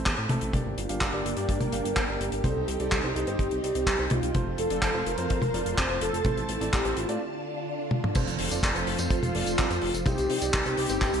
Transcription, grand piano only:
Already playing: A3 C4 E4 C5
0.30 A3 C4 E4 A4
0.54 A#3 D4 G4 D5
0.89 A#3 D4 G4 F5
1.13 A#3 D4 G4 D5
1.37 A#3 D4 G4 D5
1.73 A#3 D4 G4 F5
2.08 A#3 D4 G4 D5
2.44 G3 C4 D#4 C5
2.80 G3 C4 D#4 D5
3.04 G3 C4 D#4 C5
3.27 G3 C4 D#4 C5
3.63 G3 C4 D#4 D5
3.99 G3 C4 D#4 C5
4.35 A3 C4 F4 C5
4.70 A3 C4 F4 D5
4.94 A3 C4 F4 C5
5.18 A3 C4 F4 C5
5.54 A3 C4 F4 D5
5.89 A3 C4 F4 C5
6.25 A3 C4 E4 C5
6.61 A3 C4 E4 D5
6.85 A3 C4 E4 C5
7.08 A3 D4 F4 D5
8.16 A3 C4 F4 C5
8.51 A3 C4 F4 D5
8.75 A3 C4 F4 C5
8.99 A3 C4 F4 C5
9.35 A3 C4 F4 D5
9.70 A3 C4 F4 C5
10.06 G3 C4 D#4 C5
10.42 G3 C4 D#4 D5
10.66 G3 C4 D#4 C5
10.89 G3 C4 D#4 C5

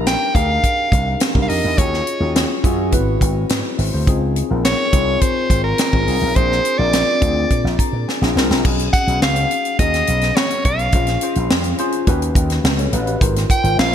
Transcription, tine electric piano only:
Already playing: D4 D#4 G4 A#4
0.34 D4 D#4 G4 G#4
0.42 A#4
1.34 D4 D#4 G4 A#4
1.48 D4 D#4 G4 A#4
1.78 C#4 F4 F#4 G#4
2.20 C#4 F4 F#4 G#4
2.64 C#4 F4 F#4 G#4
2.92 B3 E4 F#4 B4
2.98 C4
3.51 G#4 B4
3.78 C5 E5
3.93 G#4 C5
4.07 C4 D#4 F4 G#4
4.50 C4 D#4 F4 A#4
4.92 C4 D#4 F4 G#4
5.92 C4 D#4 F4 G#4
6.07 C4 D#4 F4 G#4
6.35 C4 D4 F4 G#4
6.79 C4 D4 F4 A#4
7.20 C4 D4 F4 G#4
7.79 A#5
8.08 G#5
8.21 C4 D4 F4 G#4
8.37 C4 D4 F4 A#4 F5
8.65 C#4 D#4 F#4 G#4
9.07 C#4 D#4 F#4 G#4
9.79 C#4 D#4 F#4 G#4
10.94 C#4 F4 G#4 C5
11.22 C#4 F4 G#4 C5
11.79 C#4 F4 G#4 C5
12.07 C#4 F#4 G4 B4
12.79 A4 C#5
12.93 B4 D#5
13.06 G4 B4
13.21 D#4 F4 A#4 C5
13.63 D#4 F4 A#4 C5

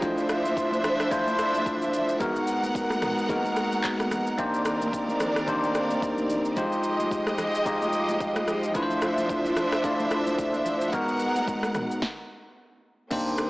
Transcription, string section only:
Already playing: F3
0.02 D4 C5 E5
2.21 G#3 B3 A#4 F#5
4.38 D#3 C4 A#4 D5
6.57 F3 G#3 G4 D#5
8.75 D4 C5 E5
10.93 G#3 B3 A#4 F#5
13.11 D#3 A#3 C4

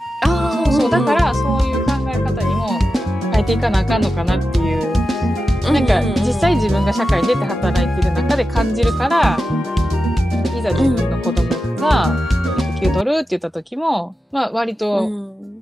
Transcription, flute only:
0.00 A#5
0.26 A5
0.81 B5
1.00 D6
1.08 C6
2.42 C6
2.69 A#5
2.95 G#5
3.23 F#5
4.58 A#5
4.84 G#5
5.37 G5
5.64 G5
6.18 G#5
6.45 A#5
6.72 B5
6.99 C#6
7.44 G5
7.51 G#5
8.84 D#6
9.11 D6
9.39 C6
9.66 C6
9.94 A#5
10.19 G5
10.47 A#5
11.81 C#6
11.94 D#6
12.07 F6
12.48 D#6
12.60 G5
12.88 A#5

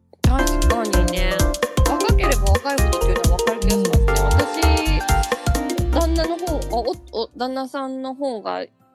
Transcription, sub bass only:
0.24 D1
0.62 D2
0.93 A1
1.16 D1
1.40 D1
1.77 D1
2.09 F1
2.46 F2
2.78 C2
3.01 F1
3.24 F1
3.62 F1
3.93 G1
4.31 G2
4.63 D2
4.86 G1
5.09 G1
5.47 G1
5.78 C2
6.16 G1
6.47 G1
6.70 A#1
6.93 C2
7.31 C2

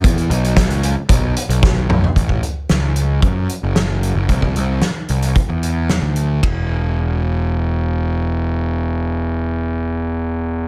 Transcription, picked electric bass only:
0.04 E2
0.30 B1
0.70 C#2
1.10 B1
1.49 B1
1.89 B1
2.16 A1
2.71 C#2
3.22 F#2
3.63 F#1
4.15 F#1
4.29 C2
4.56 C2
5.10 C2
5.49 E2
6.02 D2
6.43 E1

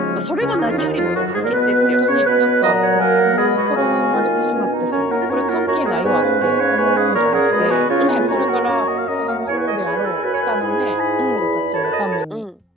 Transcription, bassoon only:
Already playing: C#3
0.41 C#2
0.60 D#2
0.69 F2
0.79 D#2
0.98 F2
1.16 F#2
1.35 G#2
1.45 A#2
1.54 B2
2.10 C#3
2.28 B2
2.64 A#2
3.01 A#3
3.38 B2
3.76 C#3
4.14 D#3
4.53 B2
4.92 F#2
5.30 F#2
5.67 F#2
6.04 G#2
6.42 G#2
6.78 G#2
7.15 A#2
7.52 B2
7.90 C#3
8.29 F#2
8.69 F#2
9.09 F#2
9.49 E2
10.24 F#2
10.62 G#2
11.37 E2
11.75 F#2

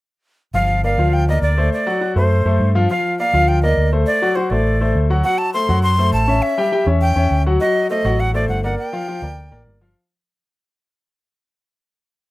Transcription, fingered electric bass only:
0.54 G1
0.98 D2
1.42 D2
2.16 F#2
2.45 F#2
2.60 G2
3.33 D2
3.77 D2
4.51 A1
4.95 D2
5.69 F#2
6.13 A1
6.86 E2
7.16 E2
7.31 D2
8.05 A1
8.49 G1
9.22 D2
9.52 A1
9.67 G1

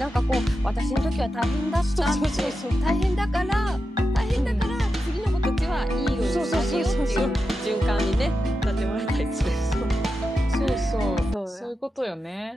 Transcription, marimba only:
0.14 C4 E4
0.32 A3 C4 E4
0.78 B3 D4
0.96 G3 B3 E4
1.42 G3 B3 E4
2.06 G3 B3 D4
2.70 B3 E4
2.88 G3 B3 D4
3.34 C4 E4
3.52 A3 C4 G4
3.97 A3 C4 F#4
4.61 A3 C4 E4
5.25 C4 F#4
5.43 A3 C4 E4
5.89 B3 E4
6.07 G3 B3 E4
6.53 G3 B3 G4
7.16 G3 B3 F#4
7.80 B3 E4
7.98 G3 B3 E4
8.44 C4 E4
8.62 A3 C4 G4
9.08 A3 C4 D4
9.72 A3 C4 G4
10.04 A5
10.22 E5
10.36 C4 E4
10.53 A3 C4 E4
10.99 B3 D4
11.17 G3 B3 E4

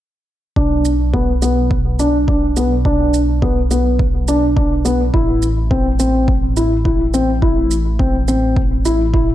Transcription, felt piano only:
0.56 D4
1.14 B3
1.42 B3
1.99 D4
2.28 D4
2.57 B3
2.85 D4
3.42 B3
3.71 B3
4.28 D4
4.56 D4
4.85 B3
5.14 E4
5.71 C4
5.99 C4
6.57 E4
6.85 E4
7.14 C4
7.42 E4
7.99 C4
8.28 C4
8.85 E4
9.14 E4

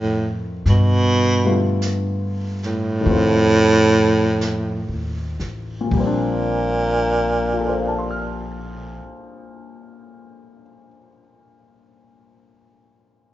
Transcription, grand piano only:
Already playing: D#3 F3 A3 C4 F4
1.44 D3 G3 A3 B3 F4
3.01 D#3 F3
3.07 A3 C4
3.13 F4
5.81 A#2
5.87 F3
5.93 G3
6.00 C4
6.06 D4
7.53 F4
7.61 A4
7.68 C5
7.78 F5
7.88 A5
7.99 C6
8.11 F6

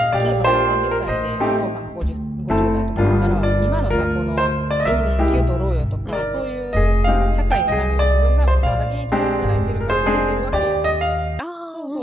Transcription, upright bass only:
0.13 A#1
1.07 A1
1.86 muted upright bass stroke
2.01 D2
2.48 F#1
2.96 G1
3.91 D2
4.85 C2
5.32 B1
5.79 G1
6.74 F1
7.53 D#2
7.69 C2
8.63 A#1
9.42 G#1
9.58 F1
10.52 D#2

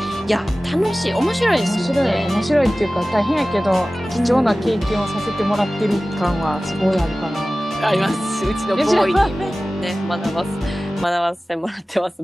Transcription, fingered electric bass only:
0.11 E1
0.48 F1
0.83 F1
1.19 F1
1.56 D2
1.93 F1
2.66 F1
3.02 F1
3.39 F1
3.75 F1
4.10 F1
4.46 F1
4.82 G1
5.18 G1
5.55 G2
5.91 G1
6.28 G1
6.64 G1
6.99 D2
7.38 D2
7.73 D2
8.09 D2
8.44 D2
8.81 A1
9.16 G1
9.54 G1
9.89 G2
10.26 G1
10.62 G1
10.99 C2

